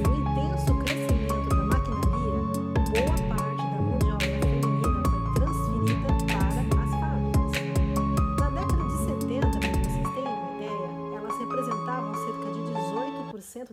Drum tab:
HH |x-----x-x-x-x-x-|x--x----x--xxxx-|x-----x-x-x-x-x-|x--x----x--xxxo-|
CP |--------x-------|------------x---|--------x-------|--------x---x---|
SD |----------------|----------r-----|----------------|----------------|
BD |o-----o---o---o-|o--o------o--o--|------o---o---o-|o--o------o--o--|

HH |x-----x-x-x-x-x-|x--x----x--xxxx-|----------------|----------------|
CP |--------x-------|------------x---|----------------|----------------|
SD |----------------|----------r-----|----------------|----------------|
BD |o-----o---o---o-|o--o------o--o--|----------------|----------------|